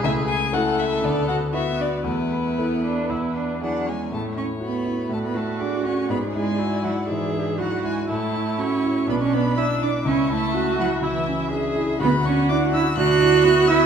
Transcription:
<<
  \new Staff \with { instrumentName = "Violin" } { \time 4/4 \key a \major \tempo 4 = 122 gis'4 a'2 fis'4 | e'2. fis''8 gis''8 | a''8 cis'''8 b''4 a''16 b''16 a''8 d'''8 cis'''8 | b''8 gis''4 fis''8 e''4 fis''8 gis''8 |
a''4 cis'''4 b''16 cis'''16 b''8 e'''8 d'''8 | cis'''8 a''4 fis''8 e''4 r4 | b''8 cis'''8 d'''8 e'''8 fis'''4. e'''8 | }
  \new Staff \with { instrumentName = "Violin" } { \time 4/4 \key a \major e''8 gis''8 fis''8 e''8 d''8 fis''8 e''8 d''8 | b'2. r4 | cis''2 d''2~ | d''1 |
cis''2 d''2 | e''1 | fis''2 e''2 | }
  \new Staff \with { instrumentName = "Grand piano" } { \time 4/4 \key a \major cis,4 <cis' e' a'>4 d,4 <b fis' b'>4 | e,4 <b e' a'>4 e,4 <b e' gis'>4 | a,8 e'8 fis'8 e'8 a,8 fis'8 gis'8 fis'8 | gis,8 e'8 fis'8 e'8 gis,8 d'8 e'8 e'8 |
a,8 e'8 fis'8 e'8 b,,8 d'8 e'8 d'8 | cis,8 e'8 fis'8 e'8 cis,8 cis'8 d'8 e'8 | d,8 d'8 e'8 d'8 d,8 e'8 fis'8 e'8 | }
  \new Staff \with { instrumentName = "Viola" } { \time 4/4 \key a \major a4 a4 b4 b4 | a4 b8 d'8 e'8 d'8 d'8 cis'8 | r2 fis'2 | gis'4 e'4 gis'4 fis'4 |
e'2 d'4 d'4 | e'4 fis'4 e'4 gis'4 | fis'2 d'4 b4 | }
  \new Staff \with { instrumentName = "Cello" } { \time 4/4 \key a \major e'8 gis'8 fis'8 e'8 d'8 fis'8 e'8 d'8 | b2. fis8 gis8 | a8 cis'8 b4 a16 b16 a8 d'8 cis'8 | b8 gis4 fis8 e4 fis8 gis8 |
a4 cis'4 b16 cis'16 b8 e'8 d'8 | cis'8 a4 fis8 e4 r4 | b8 cis'8 d'8 e'8 fis'4. e'8 | }
>>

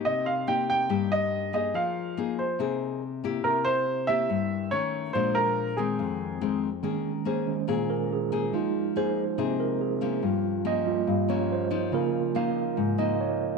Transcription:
<<
  \new Staff \with { instrumentName = "Grand piano" } { \time 4/4 \key f \minor \tempo 4 = 142 ees''8 f''8 g''8 g''4 ees''4 ees''8 | f''4. c''4 r4. | bes'8 c''4 e''4. cis''4 | c''8 bes'4 aes'2 r8 |
r1 | r1 | r1 | r1 | }
  \new Staff \with { instrumentName = "Tine electric piano" } { \time 4/4 \key f \minor r8 c'''4~ c'''16 r2 r16 | r1 | r4. e'''4~ e'''16 r4 r16 | r1 |
r4 c''4. bes'8 aes'4 | f'8 r8 c''4. bes'8 aes'4 | f'8 r8 ees''4. des''8 c''4 | bes'8 r8 f''4. ees''8 des''4 | }
  \new Staff \with { instrumentName = "Tine electric piano" } { \clef bass \time 4/4 \key f \minor r1 | r1 | r1 | r1 |
<ees aes des'>4. <ees aes des'>8 r2 | <f aes ees'>8 r2. r8 | r4. <g bes f'>8 r2 | <des bes f'>8 r2. r8 | }
  \new Staff \with { instrumentName = "Nylon-string guitar" } { \time 4/4 \key f \minor << { <bes ees' g'>4 <bes ees' g'>4 <bes ees' g'>4. <bes ees' aes'>8~ | <bes ees' aes'>4 <bes ees' aes'>8 r8 <bes ees' aes'>4 r8 <bes e' g'>8~ | <bes e' g'>4 r8 <bes e' g'>4. <ees a cis'>4 | <f aes d'>4. <ees aes c'>4. <ees aes c'>8 r8 |
<bes des' aes'>8 r8 <bes des' aes'>8 r8 <bes des' aes'>4 r8 <bes ees' aes'>8~ | <bes ees' aes'>4 <bes ees' aes'>8 r8 <bes ees' aes'>4 r8 <f bes des'>8~ | <f bes des'>4 <f bes des'>4 r8 <f bes des'>4 <f bes ees'>8~ | <f bes ees'>4 <f bes ees'>4. <f bes ees'>4. | } \\ { c2 g,2 | f2 c2 | c2 g,4 r4 | bes,2 f,2 |
ees2 bes,2 | f2 c2 | g,2 g,2 | des2 aes,2 | } >> }
>>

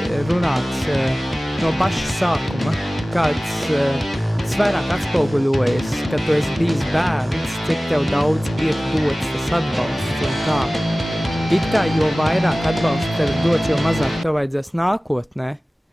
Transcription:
<<
  \new Staff \with { instrumentName = "Lead electric guitar" } { \time 4/4 \key a \minor \tempo 4 = 118 r1 | r1 | r1 | r1 |
r2. d''4 | e''8. f''16 e''4 g''4. r8 | g''8 f''4 e''2 r8 | }
  \new Staff \with { instrumentName = "Distorted electric guitar" } { \time 4/4 \key a \minor r1 | r1 | r1 | r1 |
r1 | <a, e a c' e'>4. <a, e a c' e'>2~ <a, e a c' e'>8 | <a, e a c' e'>4. <a, e a c' e'>2~ <a, e a c' e'>8 | }
  \new Staff \with { instrumentName = "Distorted electric guitar" } { \clef bass \time 4/4 \key a \minor a,8 a,16 c8. g,16 a,16 c8 d8 a,16 c16 a,16 d16 | a,8 c16 a,16 a,16 g,8 a,8 e16 a,8 e8. g16 | a,8 a,16 c8. g,16 a,16 a,8 r16 a,16 a,16 a,16 d16 a,16 | a,8 c16 a,16 a,16 g,8 a,8 e16 a,8 e8. g16 |
a,8 a,16 c8. g,16 a,16 c8 d8 a,16 c16 a,16 d16 | <a, e a>8 <a, e>16 <a, e>16 <a, e>8 <a, e>16 <a, e>16 <a, e>8 <a, e>16 <a, e>16 <a, e>8 <a, e a>16 <a, e>16 | <a, e>8 <a, e>16 <a, e>16 <a, e>8 <a, e>16 <a, e>16 <a, e>8 <a, e>16 <a, e>16 <a, e>8 <a, e a>16 <a, e>16 | }
  \new Staff \with { instrumentName = "Distorted electric guitar" } { \clef bass \time 4/4 \key a \minor a,8 a,16 c8. g,16 a,16 c8 d8 a,16 c16 a,16 d16 | a,8 c16 a,16 a,16 g,8 a,8 e16 a,8 e8. g16 | a,8 a,16 c8. g,16 a,16 a,8 r16 a,16 a,16 a,16 d16 a,16 | a,8 c16 a,16 a,16 g,8 a,8 e16 a,8 e8. g16 |
a,8 a,16 c8. g,16 a,16 c8 d8 a,16 c16 a,16 d16 | <a, e a>8 <a, e>16 <a, e>16 <a, e>8 <a, e>16 <a, e>16 <a, e>8 <a, e>16 <a, e>16 <a, e>8 <a, e a>16 <a, e>16 | <a, e>8 <a, e>16 <a, e>16 <a, e>8 <a, e>16 <a, e>16 <a, e>8 <a, e>16 <a, e>16 <a, e>8 <a, e a>16 <a, e>16 | }
  \new Staff \with { instrumentName = "Picked electric bass" } { \clef bass \time 4/4 \key a \minor a,,8 a,,16 c,8. g,,16 a,,16 c,8 d,8 a,,16 c,16 a,,16 d,16 | a,,8 c,16 a,,16 a,,16 g,,8 a,,8 e,16 a,,8 e,8. g,16 | a,,8 a,,16 c,8. g,,16 a,,16 a,,8 r16 a,,16 a,,16 a,,16 d,16 a,,16 | a,,8 c,16 a,,16 a,,16 g,,8 a,,8 e,16 a,,8 e,8. g,16 |
a,,8 a,,16 c,8. g,,16 a,,16 c,8 d,8 a,,16 c,16 a,,16 d,16 | a,,8 a,,8 a,,8 a,,8 e,8 a,,8 a,,4 | a,,8 a,,8 a,,8 a,,8 e,8 a,,8 a,,4 | }
  \new DrumStaff \with { instrumentName = "Drums" } \drummode { \time 4/4 <hho bd>8 bd16 bd16 <hho sn>8 bd16 bd16 <hho bd>8 bd8 sn16 tommh16 toml16 tomfh16 | <hho bd>8 bd16 bd16 <hho sn>16 bd8 bd16 hho16 bd16 bd8 <hho sn>8. bd16 | <hho bd>8 bd16 bd16 <hho sn>8 bd16 bd16 <hho bd>8. bd16 <hho sn>16 bd16 bd16 bd16 | <hho bd>8 bd16 bd16 <hho sn>16 bd8 bd16 hho16 bd16 bd8 <hho sn>8. bd16 |
<hho bd>8 bd16 bd16 <hho sn>8 bd16 bd16 <hho bd>8 bd8 sn8 toml16 tomfh16 | <cymc bd>8 cymr16 bd16 <cymr sn>8 <bd cymr>8 <bd cymr>8 cymr16 bd16 <cymr sn>8 <bd cymr>8 | <bd cymr>8 cymr16 bd16 <cymr sn>8 <bd cymr>8 <bd cymr>8 cymr16 bd16 <cymr sn>8 <bd cymr>8 | }
>>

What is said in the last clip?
runāts uh, no paša sākuma. Kāds uh, tas vairāk atspoguļojas, kad tu esi bijis bērns, cik tev daudz ir dots tas atbalsts un tā. It kā jo vairāk atbalsta tev ir dots, jo mazāk tev vajadzēs nākotnē,